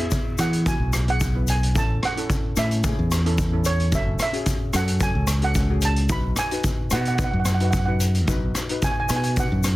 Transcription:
Already playing: E5
0.00 B3 E4 G#4
0.11 kick, closed hi-hat, shaker
0.38 E3 B3 E4 G#4 F#5, cross-stick, closed hi-hat, shaker
0.53 closed hi-hat, shaker
0.66 B3 E4 F#4 G#5, kick, closed hi-hat, shaker
0.80 B1
0.93 cross-stick, closed hi-hat, shaker
1.08 B3 E4 G#4 F#5, closed hi-hat
1.20 kick, closed hi-hat, shaker
1.35 B3 E4 B4
1.47 G#5, closed hi-hat, shaker
1.63 closed hi-hat
1.75 A1 C#4 E4 A4 A5, kick, closed hi-hat, shaker
2.03 F#5, cross-stick, closed hi-hat
2.17 C#4 E4 A4, closed hi-hat
2.30 kick, closed hi-hat, shaker
2.56 A2 C#4 E4 A4 E5, cross-stick, closed hi-hat, shaker
2.71 closed hi-hat, shaker
2.83 C#4 E4 G#4, kick, closed hi-hat, shaker
2.99 E2
3.11 cross-stick, closed hi-hat, shaker
3.25 C#4 E4 A4, closed hi-hat
3.38 kick, closed hi-hat, shaker
3.52 C#4 E4 A4
3.65 C#5, closed hi-hat, shaker
3.80 closed hi-hat
3.92 F#1 C#4 F#4 A4 E5, kick, closed hi-hat, shaker
4.19 E5, cross-stick, closed hi-hat, shaker
4.33 C#4 F#4 G#4, closed hi-hat
4.46 kick, closed hi-hat, shaker
4.73 F#2 C#4 F#4 A4 F#5, cross-stick, closed hi-hat, shaker
4.88 closed hi-hat, shaker
5.00 C#4 F#4 A4 G#5, kick, closed hi-hat, shaker
5.15 C#2
5.27 cross-stick, closed hi-hat, shaker
5.42 C#4 F#4 A4 F#5, closed hi-hat
5.55 kick, closed hi-hat, shaker
5.70 C#4 F#4 G#4
5.82 A5, closed hi-hat, shaker
5.96 closed hi-hat
6.09 B1 D#4 F#4 B4 B5, kick, closed hi-hat, shaker
6.36 G#5, cross-stick, closed hi-hat, shaker
6.51 D#4 F#4 B4, closed hi-hat, shaker
6.63 kick, closed hi-hat, shaker
6.91 B2 D#4 F#4 B4 F#5, cross-stick, closed hi-hat, shaker
7.01 F#5
7.05 F#5, closed hi-hat, shaker
7.15 D#4 F#5, kick, closed hi-hat, shaker
7.19 F#4 B4
7.24 F#5
7.31 F#2 F#5
7.40 F#5
7.45 F#5, cross-stick, closed hi-hat, shaker
7.54 F#5
7.60 D#4 F#4 B4, closed hi-hat, shaker
7.64 F#5
7.71 F#5, kick, closed hi-hat, shaker
7.79 F#5
7.86 D#4 F#4 B4 F#5
8.00 closed hi-hat, shaker
8.15 closed hi-hat, shaker
8.27 B1 D#4 F#4 B4, kick, closed hi-hat, shaker
8.55 cross-stick, closed hi-hat, shaker
8.69 D#4 F#4 B4, closed hi-hat
8.82 G#5, kick, closed hi-hat, shaker
8.91 G#5
9.00 G#5
9.09 B2 D#4 F#4 B4 G#5, cross-stick, closed hi-hat, shaker
9.16 G#5
9.23 G#5, closed hi-hat, shaker
9.36 D#4 F#4 B4 F#5, kick, closed hi-hat, shaker
9.52 F#2
9.64 cross-stick, closed hi-hat, shaker

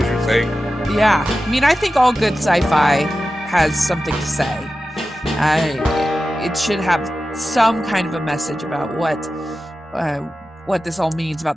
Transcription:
Already playing: D4
0.00 A#1 A#2 G#3 C4 D4 F4 G#4 A#4 D5 F5 G#5, kick, ride
0.43 ride
0.84 G#1 G#5 D6 F6, ride
1.27 G#1, snare, clap, ride
1.70 ride
2.15 D2 G#3 C4 D4 D#6, ride
2.58 D#2 G3 D#4 G4 A#4, kick, ride
2.62 F3 G3 D5 F5 G5 A#5 D6
2.72 G5
3.10 ride
3.59 D2, snare, ride
4.11 D2 G5 A#5 D#6, snare, clap
4.40 snare
4.97 snare
5.24 D2, snare
5.56 snare
5.78 D#4 G4
5.85 D#2 D#3 A#3 G4 A#4 D5, kick, clap, crash
5.91 G5

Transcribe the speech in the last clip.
as you're saying. yeah. I mean i think all good sci-fi has something to say. I it should have some kind of a message about what uh, what this all means about